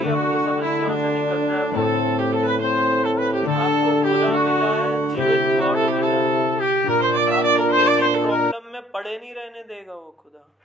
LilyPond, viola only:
\new Staff \with { instrumentName = "Viola" } { \time 6/8 \key d \mixolydian \tempo 4. = 70 fis'4 e'8 d'4. | a'8. g'16 a'16 b'16 c''8. a'16 b'16 g'16 | a'4 g'8 fis'4. | g'8. fis'16 a'16 g'16 a'4 g'8 |
bes'16 c''16 d''16 e''16 d''16 bes'16 c''16 d''16 c''16 a'16 bes'8 | }